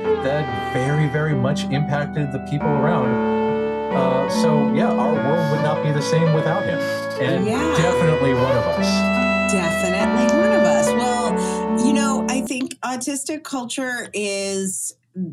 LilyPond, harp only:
<<
  \new Staff \with { instrumentName = "Harp" } { \time 6/8 \key d \major \tempo 4. = 48 r2 fis''8 e''8 | r2. | r2. | r2. |
r2. | }
  \new Staff \with { instrumentName = "Harp" } { \clef bass \time 6/8 \key d \major e,8 b,8 e8 g4. | d,8 a,8 d8 fis8 a4 | a,8 e8 cis'8 e'8 cis'4 | e,8 b,8 d8 g8 b4 |
d,8 a,8 d8 fis8 a4 | }
>>